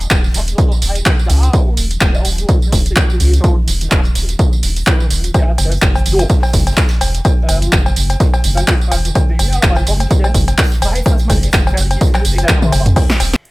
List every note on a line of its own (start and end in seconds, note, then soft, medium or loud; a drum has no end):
0.00 closed hi-hat medium
0.00 tambourine soft
0.11 0.30 D#1 medium
0.11 kick loud
0.11 clap loud
0.11 closed hi-hat medium
0.11 tambourine soft
0.24 tambourine soft
0.34 0.53 D#1 medium
0.34 open hi-hat loud
0.34 tambourine medium
0.48 closed hi-hat medium
0.48 tambourine soft
0.58 kick loud
0.58 closed hi-hat medium
0.58 tambourine soft
0.72 tambourine soft
0.82 1.01 D#1 medium
0.82 open hi-hat loud
0.82 tambourine medium
0.95 closed hi-hat medium
0.95 tambourine soft
1.06 kick loud
1.06 clap loud
1.06 closed hi-hat medium
1.06 tambourine soft
1.19 tambourine soft
1.30 1.49 C#2 loud
1.30 open hi-hat loud
1.30 tambourine medium
1.43 closed hi-hat medium
1.43 tambourine soft
1.53 kick loud
1.53 closed hi-hat soft
1.53 tambourine soft
1.77 1.96 D#1 loud
1.77 open hi-hat loud
1.77 tambourine medium
1.91 closed hi-hat medium
1.91 tambourine soft
2.01 2.20 D#1 medium
2.01 kick loud
2.01 clap loud
2.01 closed hi-hat soft
2.01 tambourine soft
2.15 tambourine soft
2.25 2.44 D#1 medium
2.25 open hi-hat loud
2.25 tambourine medium
2.38 closed hi-hat medium
2.38 tambourine soft
2.49 kick loud
2.49 closed hi-hat medium
2.49 tambourine soft
2.62 tambourine soft
2.72 2.92 D#1 medium
2.72 kick medium
2.72 open hi-hat loud
2.72 tambourine medium
2.86 closed hi-hat medium
2.86 tambourine soft
2.96 kick loud
2.96 clap loud
2.96 closed hi-hat soft
2.96 tambourine soft
3.10 tambourine soft
3.20 3.39 C#2 medium
3.20 open hi-hat loud
3.20 tambourine medium
3.33 closed hi-hat medium
3.33 tambourine soft
3.44 kick loud
3.44 closed hi-hat soft
3.44 tambourine soft
3.68 3.87 D#1 loud
3.68 open hi-hat loud
3.68 tambourine medium
3.81 closed hi-hat medium
3.81 tambourine soft
3.92 4.11 D#1 medium
3.92 kick loud
3.92 clap loud
3.92 closed hi-hat soft
3.92 tambourine soft
4.05 tambourine soft
4.15 4.34 D#1 medium
4.15 open hi-hat loud
4.15 tambourine medium
4.29 closed hi-hat medium
4.29 tambourine soft
4.39 kick loud
4.39 closed hi-hat soft
4.39 tambourine soft
4.53 tambourine soft
4.63 4.82 D#1 loud
4.63 open hi-hat loud
4.63 tambourine medium
4.76 closed hi-hat medium
4.76 tambourine soft
4.87 kick loud
4.87 clap loud
4.87 closed hi-hat soft
4.87 tambourine soft
5.00 tambourine soft
5.10 5.30 D#1 medium
5.10 open hi-hat loud
5.10 tambourine medium
5.24 closed hi-hat medium
5.24 tambourine soft
5.34 kick loud
5.34 closed hi-hat soft
5.34 tambourine soft
5.34 cowbell medium
5.58 5.77 F#1 loud
5.58 open hi-hat loud
5.58 tambourine medium
5.58 cowbell soft
5.72 closed hi-hat medium
5.72 tambourine soft
5.82 6.01 F#1 medium
5.82 kick loud
5.82 clap loud
5.82 closed hi-hat soft
5.82 tambourine soft
5.95 tambourine soft
5.95 cowbell medium
6.06 6.25 F#1 medium
6.06 open hi-hat loud
6.06 tambourine medium
6.19 closed hi-hat medium
6.19 tambourine soft
6.19 cowbell soft
6.30 kick loud
6.30 closed hi-hat soft
6.30 tambourine soft
6.43 tambourine soft
6.43 cowbell medium
6.53 6.73 F#1 medium
6.53 kick medium
6.53 open hi-hat loud
6.53 tambourine medium
6.67 closed hi-hat medium
6.67 tambourine soft
6.67 cowbell soft
6.77 kick loud
6.77 clap loud
6.77 closed hi-hat soft
6.77 tambourine soft
6.91 tambourine soft
7.01 7.20 E1 medium
7.01 open hi-hat loud
7.01 tambourine medium
7.01 cowbell medium
7.15 closed hi-hat medium
7.15 tambourine soft
7.25 kick loud
7.25 closed hi-hat soft
7.25 tambourine soft
7.25 cowbell medium
7.49 7.68 F#1 loud
7.49 open hi-hat loud
7.49 tambourine medium
7.49 cowbell soft
7.62 closed hi-hat medium
7.62 tambourine soft
7.73 7.92 F#1 medium
7.73 kick loud
7.73 clap loud
7.73 closed hi-hat soft
7.73 tambourine soft
7.86 tambourine soft
7.86 cowbell medium
7.96 8.15 F#1 medium
7.96 open hi-hat loud
7.96 tambourine medium
8.10 closed hi-hat medium
8.10 tambourine soft
8.10 cowbell soft
8.20 kick loud
8.20 closed hi-hat medium
8.20 tambourine soft
8.34 tambourine soft
8.34 cowbell medium
8.44 8.63 F#1 medium
8.44 open hi-hat loud
8.44 tambourine medium
8.57 closed hi-hat medium
8.57 tambourine soft
8.57 cowbell soft
8.68 kick loud
8.68 clap loud
8.68 closed hi-hat soft
8.68 tambourine soft
8.81 tambourine soft
8.92 9.11 E1 loud
8.92 open hi-hat loud
8.92 tambourine medium
8.92 cowbell medium
9.05 closed hi-hat medium
9.05 tambourine soft
9.15 kick loud
9.15 closed hi-hat medium
9.15 tambourine soft
9.15 cowbell medium
9.39 9.58 F#1 loud
9.39 open hi-hat loud
9.39 tambourine medium
9.39 cowbell soft
9.53 closed hi-hat medium
9.53 tambourine soft
9.63 9.82 F#1 medium
9.63 kick loud
9.63 clap loud
9.63 closed hi-hat medium
9.63 tambourine soft
9.76 tambourine soft
9.76 cowbell medium
9.87 10.06 F#1 medium
9.87 open hi-hat loud
9.87 tambourine medium
10.00 closed hi-hat medium
10.00 tambourine soft
10.00 cowbell soft
10.11 kick loud
10.11 closed hi-hat medium
10.11 tambourine soft
10.24 tambourine soft
10.24 cowbell medium
10.34 10.53 F#1 medium
10.34 kick medium
10.34 open hi-hat loud
10.34 tambourine medium
10.48 closed hi-hat medium
10.48 tambourine soft
10.48 cowbell soft
10.58 kick loud
10.58 clap loud
10.58 closed hi-hat medium
10.58 tambourine soft
10.72 tambourine soft
10.82 11.01 E1 loud
10.82 open hi-hat loud
10.82 tambourine medium
10.82 cowbell medium
10.95 closed hi-hat medium
10.95 tambourine soft
11.06 kick loud
11.06 closed hi-hat medium
11.06 tambourine soft
11.06 cowbell medium
11.19 tambourine soft
11.30 11.49 F#1 loud
11.30 kick medium
11.30 open hi-hat loud
11.30 tambourine medium
11.30 cowbell soft
11.43 closed hi-hat medium
11.43 tambourine soft
11.53 11.72 F#1 medium
11.53 kick loud
11.53 clap loud
11.53 closed hi-hat medium
11.53 tambourine soft
11.67 tambourine soft
11.67 cowbell medium
11.77 11.96 F#1 medium
11.77 open hi-hat loud
11.77 tambourine medium
11.91 closed hi-hat medium
11.91 tambourine soft
11.91 cowbell soft
12.01 kick loud
12.01 closed hi-hat medium
12.01 tambourine soft
12.14 clap soft
12.14 tambourine soft
12.14 cowbell medium
12.25 12.44 F#1 medium
12.25 open hi-hat loud
12.25 tambourine medium
12.38 closed hi-hat medium
12.38 tambourine soft
12.38 cowbell soft
12.49 kick loud
12.49 clap loud
12.49 closed hi-hat medium
12.49 high tom medium
12.49 tambourine soft
12.62 high tom medium
12.62 tambourine soft
12.72 12.92 F#1 medium
12.72 open hi-hat loud
12.72 tambourine medium
12.72 cowbell medium
12.86 closed hi-hat medium
12.86 mid tom medium
12.86 tambourine soft
12.96 kick loud
12.96 closed hi-hat medium
12.96 crash medium
12.96 tambourine soft
12.96 cowbell medium
13.10 snare medium
13.20 13.36 D#1 loud
13.20 open hi-hat loud
13.20 tambourine medium
13.20 cowbell soft